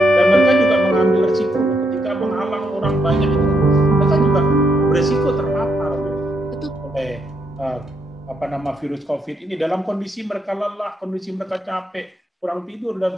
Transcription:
0.00 2.80 G2 soft
0.00 0.69 F#4 soft
0.00 0.93 D5 medium
0.34 1.29 C4 soft
0.92 1.93 F#4 soft
0.92 1.53 A4 soft
1.55 2.60 C4 soft
2.20 2.84 A3 soft
2.82 6.72 G1 soft
2.82 6.70 G4 soft
3.09 6.98 D2 soft
3.35 7.24 G2 soft
3.62 7.50 D3 soft
3.90 7.79 G3 soft
4.20 7.84 B3 soft
4.50 7.84 D4 soft
4.80 7.84 G4 soft
5.12 7.83 B4 soft
5.46 7.84 D5 soft

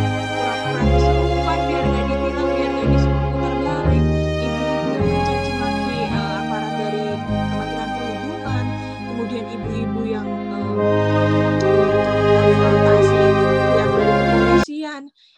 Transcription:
0.00 0.67 G#1 medium
0.00 0.67 G#2 medium
0.00 0.76 G#2 soft
0.00 0.28 C4 soft
0.00 0.67 C4 soft
0.00 0.28 D#4 soft
0.00 0.81 D#4 soft
0.00 0.28 G#4 soft
0.00 0.76 G#4 soft
0.00 0.28 D#5 soft
0.00 0.81 G5 medium
0.30 0.80 C4 soft
0.30 0.80 D#4 soft
0.30 0.80 G#4 medium
0.30 0.81 D#5 soft
0.64 3.80 C#3 medium
0.68 3.83 C4 soft
0.73 3.85 F4 soft
0.77 1.68 C#2 medium
0.77 1.31 C#4 soft
0.77 1.31 F4 soft
0.77 3.87 G#4 soft
0.77 1.31 C5 soft
0.81 1.69 C#2 medium
0.81 1.31 G#4 soft
0.81 1.81 F5 medium
1.32 2.31 C#4 medium
1.32 2.32 F4 soft
1.32 2.31 G#4 soft
1.32 2.31 C5 soft
1.82 2.69 C#2 medium
1.82 2.70 C#2 medium
1.82 3.34 C#5 medium
2.34 3.32 C#4 medium
2.34 3.32 F4 medium
2.34 3.33 G#4 medium
2.34 3.33 C5 medium
2.84 3.71 C#2 medium
3.34 3.84 C#4 soft
3.34 3.84 F4 soft
3.34 3.85 G#4 medium
3.34 3.85 C5 medium
3.66 4.95 D#3 medium
3.71 4.97 A#3 soft
3.75 4.99 D#4 soft
3.80 5.01 G4 soft
3.85 4.84 D#2 medium
3.85 4.95 D#5 medium
4.41 4.98 A#3 soft
4.41 4.98 D#4 soft
4.41 4.99 G4 soft
4.41 4.99 A#4 medium
4.80 6.05 F3 soft
4.84 6.08 G#3 soft
4.89 6.10 C#4 soft
4.94 6.12 F4 soft
4.99 5.96 F1 medium
4.99 5.95 F2 medium
4.99 5.54 G#3 soft
4.99 5.54 C#4 soft
4.99 5.54 G#4 soft
4.99 5.54 C#5 soft
4.99 6.11 G#5 medium
5.55 6.10 G#3 soft
5.55 6.10 C#4 soft
5.55 6.10 G#4 soft
5.55 6.09 C#5 soft
5.93 7.23 D#3 soft
5.97 7.25 A#3 soft
6.01 7.17 D#4 soft
6.06 7.30 A#4 soft
6.06 7.27 G5 medium
6.10 7.11 D#2 medium
6.10 7.12 D#2 soft
6.10 6.68 A#3 soft
6.10 6.67 D#4 soft
6.10 6.67 D#5 soft
6.68 7.27 A#3 soft
6.68 7.27 D#4 soft
6.68 7.26 D#5 soft
7.09 10.60 G#2 soft
7.14 10.64 G#3 soft
7.18 10.69 D#4 soft
7.23 10.73 C5 soft
7.27 8.29 G#1 soft
7.27 8.29 G#2 soft
7.27 7.86 G#3 soft
7.27 7.86 C4 soft
7.27 7.86 D#4 soft
7.27 7.86 D#5 soft
7.27 8.43 G5 medium
7.88 9.02 G#3 soft
7.88 9.02 C4 soft
7.88 8.33 D#4 soft
7.88 8.33 D#5 soft
8.45 9.47 G#1 soft
8.45 9.47 G#2 soft
8.45 9.00 D#4 soft
8.45 9.63 G#5 soft
9.04 10.20 G#3 soft
9.04 10.20 C4 soft
9.04 9.63 F4 soft
9.62 10.64 G#1 soft
9.62 10.64 G#2 soft
9.62 10.22 G4 soft
10.21 10.79 G#3 soft
10.21 10.78 C4 soft
10.21 10.79 F4 soft
10.61 13.96 G#2 medium
10.65 13.86 G#3 soft
10.70 14.00 D#4 soft
10.74 13.95 C5 soft
10.74 11.83 C5 medium
10.74 11.84 C5 medium
10.74 11.83 D#5 soft
10.79 13.96 G#1 soft
10.79 13.97 G#2 soft
10.79 11.84 G#3 soft
10.79 14.63 G#3 soft
10.79 14.63 C4 medium
10.79 11.57 D#4 medium
10.79 11.64 D#4 medium
10.79 11.84 D#5 soft
10.79 13.97 D#5 medium
10.79 11.58 D#5 medium
11.62 11.88 G4 medium
11.62 11.90 G4 medium
11.62 11.89 G5 medium
11.87 13.97 G#3 medium
11.87 12.96 G#4 medium
11.87 12.95 G#4 medium
11.87 12.41 C5 medium
11.87 13.97 C5 medium
11.87 12.92 D#5 medium
11.87 14.02 D#5 medium
11.87 12.94 G#5 medium
12.41 12.94 C#5 medium
12.93 14.01 G4 medium
12.93 13.46 D#5 medium
12.93 14.01 G5 medium
13.45 13.99 C5 medium
13.83 14.63 C#3 medium
13.87 14.63 G#3 medium
13.92 14.63 F4 medium
13.96 14.63 C#2 medium
13.96 14.63 C5 soft
13.96 14.63 C5 medium
13.96 14.63 C#5 medium
13.96 14.51 F5 medium
13.96 14.63 F5 medium
14.00 14.63 C#2 medium
14.00 14.63 G#3 medium
14.00 14.63 F4 medium
14.00 14.63 F5 medium
14.53 14.63 G#5 medium

